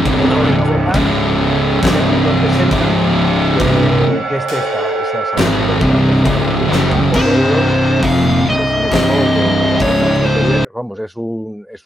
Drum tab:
CC |x---x---x---x---|x---x---x---x---|x---------------|
HH |----------------|----------------|----o---o---o---|
SD |--------o--o----|--------o-----o-|--------o-------|
FT |----------------|---------------o|----------------|
BD |o---o---o---o---|o---------o-o---|o---o---o---o---|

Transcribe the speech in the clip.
otro más, un X260, que, que este estaba, o sea, salió súper tirado de precio por 200 y poco euros, pues un equipo que la verdad es que está bastante bien, vamos, es un, es